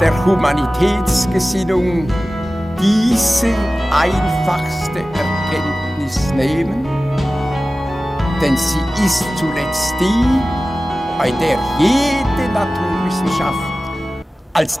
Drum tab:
CC |------|x-----|------|------|
RD |------|-xxxxx|xxxxxx|xxxxxx|
HH |xxxxxx|------|------|------|
SD |---o--|---o--|---o--|---o--|
BD |o--o--|o-----|o-----|o-----|

CC |------|------|------|
RD |xxxxxx|xxxxxx|xxxxxx|
HH |------|------|------|
SD |---o--|---o--|---o--|
BD |o-----|o-----|o-----|